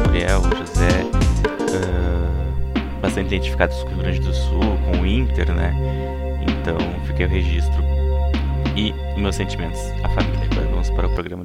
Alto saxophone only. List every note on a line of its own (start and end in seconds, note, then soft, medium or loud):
0.00 0.20 D4 medium
0.43 0.49 C4 medium
0.52 0.61 C4 medium
0.75 0.96 C4 medium
1.13 1.18 C4 medium
1.21 1.31 C4 medium
1.44 1.54 D4 medium
1.59 1.65 D4 medium